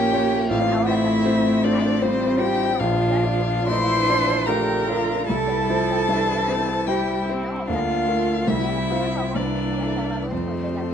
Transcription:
0.00 0.52 A#1 medium
0.00 0.51 A#3 medium
0.00 0.52 A#3 medium
0.00 0.47 C#4 medium
0.00 0.13 F4 medium
0.00 0.49 G4 medium
0.00 0.13 C#5 medium
0.00 0.49 G5 medium
0.13 0.46 F4 soft
0.13 0.46 C#5 medium
0.50 0.86 A1 medium
0.50 2.04 A3 medium
0.50 2.82 C4 medium
0.50 0.89 F4 medium
0.50 0.87 F5 medium
0.87 1.65 E4 medium
0.87 1.22 F4 medium
0.87 1.22 C5 medium
0.87 1.65 E5 medium
1.25 1.60 C4 soft
1.25 1.60 F4 medium
1.25 1.60 C5 medium
1.63 2.02 D4 medium
1.63 1.98 F4 soft
1.63 1.99 C5 medium
1.63 2.04 D5 medium
2.01 2.80 G3 medium
2.01 2.41 C4 medium
2.01 2.37 C4 medium
2.01 2.37 F4 soft
2.01 2.39 C5 medium
2.01 2.37 C5 medium
2.40 2.76 F4 medium
2.40 2.79 G4 medium
2.40 2.76 C5 medium
2.40 2.82 G5 medium
2.80 3.22 A#1 medium
2.80 3.70 F3 medium
2.80 3.70 D4 medium
2.80 3.69 F4 medium
2.80 3.67 F5 medium
3.23 3.63 F4 soft
3.23 3.63 D5 medium
3.67 4.49 E3 medium
3.67 4.04 A3 soft
3.67 4.11 E4 medium
3.67 4.04 F4 soft
3.67 4.48 C5 medium
3.67 4.04 D5 soft
3.67 4.48 C6 loud
4.08 4.47 D4 medium
4.08 4.43 F4 soft
4.08 4.43 D5 soft
4.46 5.28 D3 medium
4.46 4.83 A3 soft
4.46 4.83 F4 soft
4.46 4.89 G4 medium
4.46 5.27 A#4 medium
4.46 4.84 D5 soft
4.46 5.26 A#5 medium
4.88 5.29 F4 medium
4.88 5.25 F4 soft
4.88 5.25 D5 medium
5.27 5.68 C2 medium
5.27 5.71 G3 medium
5.27 6.09 E4 medium
5.27 6.84 A4 medium
5.27 6.89 A5 medium
5.69 6.10 F3 medium
5.69 6.05 E4 soft
5.69 6.05 C5 soft
6.08 6.89 E3 medium
6.08 6.44 G3 soft
6.08 6.46 D4 medium
6.08 6.44 E4 soft
6.08 6.44 C5 soft
6.47 6.86 C4 medium
6.47 6.84 E4 soft
6.47 6.84 C5 soft
6.87 7.24 G3 soft
6.87 7.28 G3 medium
6.87 7.24 E4 soft
6.87 7.69 E4 medium
6.87 7.28 G4 medium
6.87 7.24 C5 soft
6.87 7.28 G5 medium
7.28 7.70 C4 medium
7.28 7.64 E4 soft
7.28 7.65 C5 soft
7.68 8.07 D2 medium
7.68 8.09 A#3 medium
7.68 8.48 D4 soft
7.68 8.51 F4 medium
7.68 8.49 F5 medium
8.07 8.50 A3 medium
8.07 8.44 F4 soft
8.07 8.44 A#4 soft
8.46 8.89 C2 soft
8.46 8.92 G3 medium
8.46 9.37 C4 soft
8.46 9.38 E4 medium
8.46 9.37 E5 medium
8.91 9.38 F3 soft
8.91 9.32 F4 soft
8.91 9.32 C5 soft
9.35 9.81 C2 soft
9.35 10.33 E3 soft
9.35 10.31 A#3 soft
9.35 10.32 D4 medium
9.35 10.31 D5 medium
9.82 10.27 E4 soft
9.82 10.27 A4 soft
10.31 10.81 F2 soft
10.31 10.93 F3 soft
10.31 10.93 A3 soft
10.31 10.93 C4 soft
10.31 10.93 C5 medium
10.82 10.93 F4 soft
10.82 10.93 A4 soft

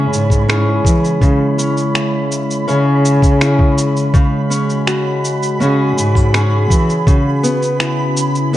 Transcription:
0.00 1.20 C#3 medium
0.00 4.14 C#3 medium
0.00 4.13 G#3 medium
0.00 0.48 C#4 medium
0.00 0.48 E4 medium
0.00 5.32 E4 medium
0.00 0.49 G#4 medium
0.00 5.32 C#5 medium
0.00 8.56 B5 medium
0.12 0.79 G#2 medium
0.12 shaker medium
0.30 kick medium
0.30 shaker soft
0.48 1.58 C#4 medium
0.48 1.93 E4 soft
0.48 2.68 G#4 medium
0.48 finger snap medium
0.48 shaker soft
0.84 0.99 E3 medium
0.84 kick medium
0.84 shaker medium
1.05 shaker soft
1.21 1.36 C#3 medium
1.21 4.12 C#3 medium
1.21 kick loud
1.21 shaker soft
1.58 2.67 C#4 medium
1.58 shaker medium
1.77 shaker soft
1.95 2.67 E4 medium
1.95 finger snap loud
1.95 shaker soft
2.32 shaker medium
2.51 shaker soft
2.68 4.08 C#3 loud
2.68 3.40 C#4 medium
2.68 3.40 E4 medium
2.68 3.41 G#4 medium
2.68 shaker soft
3.05 shaker medium
3.22 kick loud
3.22 shaker soft
3.41 4.50 C#4 medium
3.41 4.22 E4 medium
3.41 4.90 G#4 medium
3.41 finger snap loud
3.41 shaker soft
3.59 kick loud
3.78 shaker medium
3.97 shaker soft
4.14 7.06 C#3 medium
4.14 7.08 G#3 medium
4.14 kick loud
4.14 shaker soft
4.44 8.24 F#4 medium
4.50 5.59 C#4 medium
4.50 8.56 G#5 medium
4.50 shaker medium
4.70 shaker soft
4.87 5.60 F#4 medium
4.87 finger snap medium
4.87 shaker soft
5.24 shaker medium
5.43 shaker soft
5.60 5.89 C#3 loud
5.60 6.33 C#4 medium
5.60 6.33 F#4 medium
5.60 6.35 G#4 medium
5.60 shaker soft
5.97 6.64 G#2 medium
5.97 shaker medium
6.15 kick medium
6.15 shaker soft
6.34 7.15 C#4 medium
6.34 7.15 F#4 medium
6.34 8.54 G#4 medium
6.34 finger snap medium
6.34 shaker soft
6.70 6.85 E3 medium
6.70 kick loud
6.70 shaker medium
6.90 shaker soft
7.06 8.56 C#3 medium
7.06 7.22 C#3 medium
7.06 kick loud
7.06 shaker soft
7.43 8.52 B3 medium
7.43 shaker medium
7.58 8.56 C#4 medium
7.62 shaker soft
7.80 8.53 E4 medium
7.80 finger snap medium
7.80 shaker soft
8.17 shaker medium
8.27 8.56 E4 medium
8.35 shaker soft

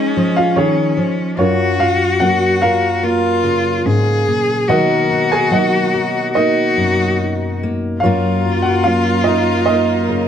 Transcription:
0.00 0.15 F3 medium
0.00 1.37 F3 medium
0.00 1.46 G#3 medium
0.00 1.33 C#4 medium
0.00 1.40 C#4 medium
0.00 0.32 D#4 medium
0.00 0.55 D#4 medium
0.00 1.47 F4 medium
0.00 0.32 G#4 medium
0.00 1.33 G#4 medium
0.00 0.37 D#5 medium
0.16 0.96 F3 medium
0.36 0.56 F4 medium
0.36 0.57 F5 medium
0.56 0.97 D#3 medium
0.56 1.14 C#4 medium
0.56 1.47 D#4 medium
0.56 1.14 G#4 medium
0.56 1.13 C#5 medium
0.97 1.38 F3 medium
1.37 3.84 F#2 medium
1.37 1.77 C#4 medium
1.37 1.77 F4 soft
1.37 3.05 F#4 loud
1.37 1.77 A#4 medium
1.37 1.80 C#5 medium
1.79 3.02 F4 medium
1.79 2.19 F4 medium
1.79 2.18 F5 medium
2.20 4.69 F#3 medium
2.20 3.01 A#3 medium
2.20 3.84 C#4 medium
2.20 2.59 F#4 medium
2.20 2.62 F#5 medium
2.62 4.23 F4 medium
2.62 4.71 A#4 medium
2.62 4.23 A#4 medium
2.62 4.23 F5 medium
3.03 4.77 A#3 medium
3.03 4.64 F4 medium
3.03 3.87 F4 loud
3.43 4.63 C#3 medium
3.85 4.26 G#2 medium
3.85 4.77 C#4 medium
3.85 4.70 G#4 loud
4.27 4.68 A#2 medium
4.68 8.01 B2 medium
4.68 8.01 D#3 medium
4.68 5.50 F#3 medium
4.68 7.60 A#3 medium
4.68 5.09 D#4 medium
4.68 6.33 F#4 loud
4.68 5.27 F#4 medium
4.68 5.27 A#4 medium
4.68 5.94 A#4 medium
4.68 5.27 D#5 medium
4.68 5.33 F#5 medium
5.10 6.34 D#4 soft
5.32 5.51 G#4 medium
5.32 5.50 G#5 medium
5.51 7.96 F#3 medium
5.51 6.34 A#3 soft
5.51 7.17 D#4 medium
5.51 6.31 F#4 medium
5.51 8.10 F#4 medium
5.51 6.31 D#5 medium
5.51 6.37 F#5 medium
5.94 7.97 A#4 medium
6.34 8.10 A#3 medium
6.34 7.56 D#4 medium
6.34 7.97 D#4 medium
6.34 7.55 F#4 medium
6.34 7.56 F#4 medium
6.34 7.56 A#4 soft
6.34 7.56 D#5 medium
6.76 8.01 F#2 medium
7.18 8.10 D#4 medium
7.63 7.98 A#3 medium
8.00 10.27 F#2 medium
8.00 10.27 C#3 medium
8.00 10.27 F#3 medium
8.00 8.84 F#3 medium
8.00 10.27 A#3 medium
8.00 10.27 F4 medium
8.00 8.60 F4 medium
8.00 10.27 A#4 medium
8.00 8.60 A#4 soft
8.00 8.60 C#5 medium
8.00 8.65 F5 medium
8.00 10.27 F5 medium
8.05 10.27 A#3 medium
8.05 8.45 F4 medium
8.05 9.26 A#4 medium
8.45 10.27 F4 soft
8.62 8.84 F#4 medium
8.62 8.82 F#5 medium
8.84 10.27 F#3 medium
8.84 9.66 A#3 medium
8.84 10.27 C#4 medium
8.84 9.24 F4 medium
8.84 9.27 F5 medium
9.24 9.64 D#4 medium
9.24 10.27 A#4 medium
9.24 9.63 D#5 medium
9.66 10.27 A#3 medium
9.66 10.26 D#4 medium
9.66 10.26 A#4 medium
9.66 10.27 D#5 medium
10.09 10.27 C#3 medium

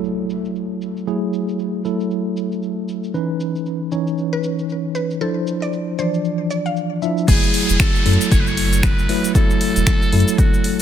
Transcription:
0.00 1.05 F#3 medium
0.00 1.05 A3 medium
0.00 1.05 E4 medium
0.00 1.05 A4 medium
0.00 impact medium
0.04 shaker soft
0.30 shaker medium
0.45 shaker soft
0.56 shaker soft
0.82 shaker medium
0.97 shaker soft
1.07 1.82 F#3 medium
1.07 1.82 A3 medium
1.07 1.82 E4 medium
1.07 1.82 G#4 medium
1.07 shaker soft
1.33 shaker medium
1.49 shaker soft
1.59 shaker soft
1.85 3.12 F#3 medium
1.85 3.12 A3 medium
1.85 3.12 E4 medium
1.85 3.12 A4 medium
1.85 shaker medium
2.00 shaker soft
2.11 shaker soft
2.37 shaker medium
2.52 shaker soft
2.63 shaker soft
2.88 shaker medium
3.04 shaker soft
3.14 3.89 E3 medium
3.14 3.89 C#4 medium
3.14 3.89 D#4 medium
3.14 3.89 B4 loud
3.14 shaker soft
3.40 shaker medium
3.55 shaker soft
3.66 shaker soft
3.92 5.19 E3 medium
3.92 5.19 C#4 medium
3.92 5.19 D#4 medium
3.92 5.19 C#5 medium
3.92 shaker medium
4.07 shaker soft
4.18 shaker soft
4.33 4.53 B4 loud
4.44 shaker medium
4.59 shaker soft
4.69 shaker soft
4.95 5.17 B4 medium
4.95 shaker medium
5.11 shaker soft
5.21 5.96 F3 medium
5.21 5.96 D4 medium
5.21 5.96 E4 medium
5.21 5.43 A4 medium
5.21 5.96 C5 loud
5.21 shaker soft
5.47 shaker medium
5.62 5.82 D5 medium
5.62 shaker soft
5.73 shaker soft
5.99 7.00 E3 medium
5.99 7.00 F3 medium
5.99 7.00 D4 medium
5.99 6.21 C5 medium
5.99 7.00 D5 medium
5.99 shaker medium
6.14 shaker soft
6.25 shaker soft
6.50 6.63 D5 medium
6.50 shaker medium
6.66 7.17 F5 medium
6.66 shaker soft
6.77 shaker soft
7.02 7.25 F3 medium
7.02 7.25 D4 medium
7.02 7.25 E4 medium
7.02 7.25 E5 loud
7.02 shaker medium
7.18 shaker soft
7.28 7.39 F#1 loud
7.28 8.03 F#3 medium
7.28 8.03 A3 medium
7.28 8.03 E4 medium
7.28 8.03 G#4 loud
7.28 7.76 G#4 loud
7.28 kick loud
7.28 closed hi-hat medium
7.28 crash loud
7.28 downlifter medium
7.28 shaker medium
7.44 shaker soft
7.54 open hi-hat loud
7.69 7.77 E1 loud
7.69 closed hi-hat medium
7.69 shaker medium
7.80 8.28 A4 loud
7.80 finger snap loud
7.80 kick loud
7.80 closed hi-hat medium
7.80 shaker medium
7.95 shaker soft
8.06 8.17 F#2 medium
8.06 9.07 F#3 medium
8.06 9.07 A3 medium
8.06 9.07 E4 medium
8.06 9.07 A4 loud
8.06 open hi-hat loud
8.13 closed hi-hat medium
8.21 closed hi-hat medium
8.21 shaker medium
8.32 8.92 F#1 medium
8.32 8.41 C#5 loud
8.32 kick loud
8.32 closed hi-hat medium
8.32 shaker medium
8.40 8.49 B4 loud
8.47 8.85 C#5 loud
8.47 shaker soft
8.57 open hi-hat loud
8.73 closed hi-hat medium
8.73 shaker medium
8.83 9.34 B4 loud
8.83 finger snap loud
8.83 kick loud
8.83 closed hi-hat medium
8.83 shaker medium
8.98 9.06 F#1 loud
8.98 shaker soft
9.09 9.32 F#3 loud
9.09 9.32 A3 medium
9.09 9.32 E4 medium
9.09 9.32 B4 loud
9.09 open hi-hat loud
9.24 closed hi-hat medium
9.24 shaker medium
9.35 10.10 F#3 medium
9.35 10.10 A3 medium
9.35 10.10 E4 medium
9.35 10.40 A4 loud
9.35 10.10 A4 loud
9.35 kick loud
9.35 closed hi-hat medium
9.35 shaker medium
9.50 shaker soft
9.61 open hi-hat loud
9.76 9.84 E1 medium
9.76 closed hi-hat medium
9.76 shaker medium
9.87 finger snap loud
9.87 kick loud
9.87 closed hi-hat medium
9.87 shaker medium
10.02 shaker soft
10.12 10.24 F#2 medium
10.12 10.81 F#3 medium
10.12 10.81 A3 medium
10.12 10.81 E4 medium
10.12 10.81 A4 loud
10.12 open hi-hat loud
10.20 closed hi-hat medium
10.28 closed hi-hat medium
10.28 shaker medium
10.38 10.79 F#4 loud
10.38 kick loud
10.38 closed hi-hat medium
10.38 shaker medium
10.54 shaker soft
10.64 open hi-hat loud

